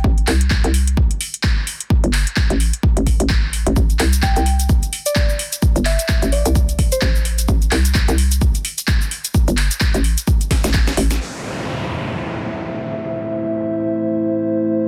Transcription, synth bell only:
X:1
M:4/4
L:1/16
Q:"Swing 16ths" 1/4=129
K:Am
V:1 name="Synth bell"
z16 | z16 | z4 g g z4 z d z4 | z2 e z3 d z4 c z4 |
z16 | z16 | z16 | z16 |]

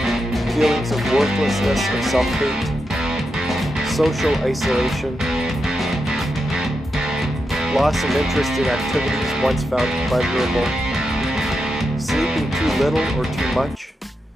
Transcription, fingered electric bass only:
X:1
M:4/4
L:1/16
Q:1/4=105
K:Dm
V:1 name="Fingered electric bass" clef=bass
B,,, B,,, B,,, B,,, _E,, B,,,2 C,, G,,,4 G,, B,,, C,,2 | D,,,2 D,,,2 E,,,2 D,,, F,,,2 D,,, D,,, D,,, D,,, F,,, D,,,2 | D,,,2 D,,,2 E,,,2 D,,, F,,,2 D,,, D,,, D,,, D,,, F,,, D,,,2 | D,,,2 D,,,2 E,,,2 D,,, F,,, F,,,2 C,,2 D,,,2 C,, D,,, |
D,,,2 D,,,2 E,,,2 D,,, F,,, F,,,2 C,,2 D,,,2 C,, D,,, | D,,,2 D,,,2 E,,,2 D,,, F,,,2 D,,, D,,, D,,, D,,, F,,, D,,,2 |]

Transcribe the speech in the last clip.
feelings of worthlessness or self-hate, social isolation, loss of interest in activities once found pleasurable, sleeping too little or too much,